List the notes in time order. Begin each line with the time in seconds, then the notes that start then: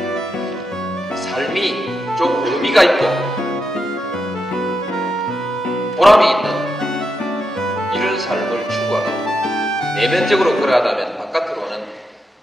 Already playing: G3 B3 E4 F#4 D5
0.15 E5
0.33 G3 B3 E4 F#4 C#5
0.54 B4
0.71 F#2 C#5
0.96 D5
1.10 F#3 A#3 C#4 F#4 E5
1.32 F#5
1.48 F#3 A#3 C#4 F#4 C#5
1.69 C#5
1.87 B2 B4
2.07 A4
2.24 B3 C#4 D4 F#4 B4
2.53 C#5
2.62 B3 C#4 D4 F#4 B4
2.92 C#5
3.00 C#3 D#5
3.21 B4
3.36 G#3 B3 C#4 F4 C#5
3.60 D#5
3.75 G#3 B3 C#4 F4 F5
3.96 C#5
4.12 F#2 B4
4.34 A4
4.51 F#3 B3 D4 F#4 B4
4.81 C#5
4.88 F#3 A#3 C#4 E4 A#4
5.27 B2 B4
5.65 F#3 B3 D4 F#4
6.04 F#3 B3 D4 F#4
6.42 D3 D5
6.65 C#5
6.79 A3 C#4 D4 F#4 F#5
7.00 E5
7.18 A3 C#4 D4 F#4 D5
7.40 C#5
7.56 G2 B4
7.76 A4
7.93 G3 B3 D4 F#4 B4
8.14 C#5
8.31 G3 B3 D4 F#4 D5
8.68 A2 D5
9.05 A3 D4 E4 G4 E5
9.26 A5
9.43 A3 D4 E4 G4 G5
9.80 D3 F#5
10.20 A3 C#4 D4 F#4
10.40 D5
10.56 A3 C#4 D4 F#4 C#5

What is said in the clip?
삶이 좀 의미가 있고 보람이 있는 이런 삶을 추구하게 됩니다. 내면적으로 그러하다면 바깥으로는